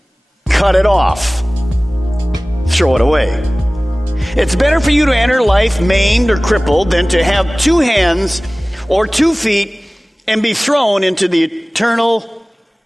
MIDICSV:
0, 0, Header, 1, 4, 480
1, 0, Start_track
1, 0, Tempo, 625000
1, 359, Time_signature, 4, 2, 24, 8
1, 9048, End_track
2, 0, Start_track
2, 0, Title_t, "Analog synth pad"
2, 0, Program_c, 0, 89
2, 363, Note_on_c, 0, 53, 73
2, 495, Note_on_c, 0, 68, 76
2, 556, Note_on_c, 0, 58, 70
2, 858, Note_on_c, 0, 63, 74
2, 1327, Note_on_c, 0, 72, 66
2, 4198, Note_off_c, 0, 58, 0
2, 4198, Note_on_c, 0, 57, 82
2, 4200, Note_off_c, 0, 68, 0
2, 4201, Note_off_c, 0, 53, 0
2, 4359, Note_on_c, 0, 60, 82
2, 4483, Note_on_c, 0, 69, 82
2, 4582, Note_on_c, 0, 65, 77
2, 5309, Note_off_c, 0, 63, 0
2, 8037, Note_off_c, 0, 60, 0
2, 8038, Note_off_c, 0, 69, 0
2, 8039, Note_off_c, 0, 57, 0
2, 8039, Note_off_c, 0, 65, 0
2, 8039, Note_off_c, 0, 72, 0
2, 9048, End_track
3, 0, Start_track
3, 0, Title_t, "Sub bass"
3, 0, Program_c, 1, 38
3, 356, Note_on_c, 1, 34, 91
3, 2015, Note_off_c, 1, 34, 0
3, 2037, Note_on_c, 1, 39, 82
3, 2250, Note_off_c, 1, 39, 0
3, 2277, Note_on_c, 1, 34, 95
3, 2616, Note_off_c, 1, 34, 0
3, 2638, Note_on_c, 1, 34, 87
3, 4056, Note_off_c, 1, 34, 0
3, 4199, Note_on_c, 1, 34, 95
3, 4538, Note_off_c, 1, 34, 0
3, 4560, Note_on_c, 1, 34, 82
3, 5977, Note_off_c, 1, 34, 0
3, 6117, Note_on_c, 1, 34, 95
3, 6456, Note_off_c, 1, 34, 0
3, 6480, Note_on_c, 1, 34, 83
3, 7316, Note_on_c, 1, 29, 79
3, 7327, Note_off_c, 1, 34, 0
3, 7775, Note_off_c, 1, 29, 0
3, 7795, Note_on_c, 1, 29, 97
3, 8008, Note_off_c, 1, 29, 0
3, 9048, End_track
4, 0, Start_track
4, 0, Title_t, "Drums"
4, 356, Note_on_c, 9, 36, 89
4, 357, Note_on_c, 9, 42, 51
4, 433, Note_off_c, 9, 36, 0
4, 434, Note_off_c, 9, 42, 0
4, 719, Note_on_c, 9, 42, 67
4, 796, Note_off_c, 9, 42, 0
4, 836, Note_on_c, 9, 36, 93
4, 837, Note_on_c, 9, 42, 52
4, 913, Note_off_c, 9, 36, 0
4, 914, Note_off_c, 9, 42, 0
4, 1197, Note_on_c, 9, 42, 64
4, 1274, Note_off_c, 9, 42, 0
4, 1316, Note_on_c, 9, 36, 90
4, 1316, Note_on_c, 9, 42, 53
4, 1393, Note_off_c, 9, 36, 0
4, 1393, Note_off_c, 9, 42, 0
4, 1682, Note_on_c, 9, 42, 58
4, 1759, Note_off_c, 9, 42, 0
4, 1797, Note_on_c, 9, 36, 100
4, 1798, Note_on_c, 9, 42, 53
4, 1801, Note_on_c, 9, 37, 85
4, 1873, Note_off_c, 9, 36, 0
4, 1875, Note_off_c, 9, 42, 0
4, 1878, Note_off_c, 9, 37, 0
4, 2160, Note_on_c, 9, 42, 61
4, 2237, Note_off_c, 9, 42, 0
4, 2276, Note_on_c, 9, 42, 57
4, 2277, Note_on_c, 9, 36, 99
4, 2353, Note_off_c, 9, 42, 0
4, 2354, Note_off_c, 9, 36, 0
4, 2641, Note_on_c, 9, 42, 60
4, 2718, Note_off_c, 9, 42, 0
4, 2758, Note_on_c, 9, 36, 96
4, 2758, Note_on_c, 9, 42, 57
4, 2834, Note_off_c, 9, 36, 0
4, 2835, Note_off_c, 9, 42, 0
4, 3121, Note_on_c, 9, 42, 60
4, 3198, Note_off_c, 9, 42, 0
4, 3235, Note_on_c, 9, 42, 53
4, 3238, Note_on_c, 9, 36, 98
4, 3312, Note_off_c, 9, 42, 0
4, 3315, Note_off_c, 9, 36, 0
4, 3598, Note_on_c, 9, 42, 69
4, 3675, Note_off_c, 9, 42, 0
4, 3718, Note_on_c, 9, 36, 101
4, 3720, Note_on_c, 9, 37, 96
4, 3721, Note_on_c, 9, 42, 54
4, 3794, Note_off_c, 9, 36, 0
4, 3797, Note_off_c, 9, 37, 0
4, 3798, Note_off_c, 9, 42, 0
4, 4089, Note_on_c, 9, 42, 58
4, 4166, Note_off_c, 9, 42, 0
4, 4198, Note_on_c, 9, 36, 95
4, 4198, Note_on_c, 9, 42, 56
4, 4275, Note_off_c, 9, 36, 0
4, 4275, Note_off_c, 9, 42, 0
4, 4561, Note_on_c, 9, 42, 56
4, 4638, Note_off_c, 9, 42, 0
4, 4678, Note_on_c, 9, 36, 97
4, 4680, Note_on_c, 9, 42, 59
4, 4755, Note_off_c, 9, 36, 0
4, 4757, Note_off_c, 9, 42, 0
4, 5041, Note_on_c, 9, 42, 67
4, 5118, Note_off_c, 9, 42, 0
4, 5158, Note_on_c, 9, 36, 94
4, 5163, Note_on_c, 9, 42, 59
4, 5234, Note_off_c, 9, 36, 0
4, 5240, Note_off_c, 9, 42, 0
4, 5523, Note_on_c, 9, 42, 64
4, 5600, Note_off_c, 9, 42, 0
4, 5636, Note_on_c, 9, 42, 55
4, 5638, Note_on_c, 9, 36, 103
4, 5638, Note_on_c, 9, 37, 90
4, 5712, Note_off_c, 9, 42, 0
4, 5714, Note_off_c, 9, 36, 0
4, 5715, Note_off_c, 9, 37, 0
4, 6000, Note_on_c, 9, 42, 60
4, 6077, Note_off_c, 9, 42, 0
4, 6117, Note_on_c, 9, 36, 92
4, 6121, Note_on_c, 9, 42, 54
4, 6194, Note_off_c, 9, 36, 0
4, 6198, Note_off_c, 9, 42, 0
4, 6483, Note_on_c, 9, 42, 60
4, 6560, Note_off_c, 9, 42, 0
4, 6596, Note_on_c, 9, 36, 99
4, 6602, Note_on_c, 9, 42, 49
4, 6673, Note_off_c, 9, 36, 0
4, 6679, Note_off_c, 9, 42, 0
4, 6959, Note_on_c, 9, 42, 57
4, 7036, Note_off_c, 9, 42, 0
4, 7076, Note_on_c, 9, 36, 98
4, 7076, Note_on_c, 9, 42, 58
4, 7153, Note_off_c, 9, 36, 0
4, 7153, Note_off_c, 9, 42, 0
4, 7441, Note_on_c, 9, 42, 61
4, 7517, Note_off_c, 9, 42, 0
4, 7549, Note_on_c, 9, 42, 57
4, 7555, Note_on_c, 9, 36, 109
4, 7557, Note_on_c, 9, 37, 89
4, 7626, Note_off_c, 9, 42, 0
4, 7632, Note_off_c, 9, 36, 0
4, 7634, Note_off_c, 9, 37, 0
4, 7917, Note_on_c, 9, 42, 56
4, 7993, Note_off_c, 9, 42, 0
4, 9048, End_track
0, 0, End_of_file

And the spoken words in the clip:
cut it off. Throw it away. It's better for you to enter life maimed or crippled than to have two hands or two feet and be thrown into the eternal,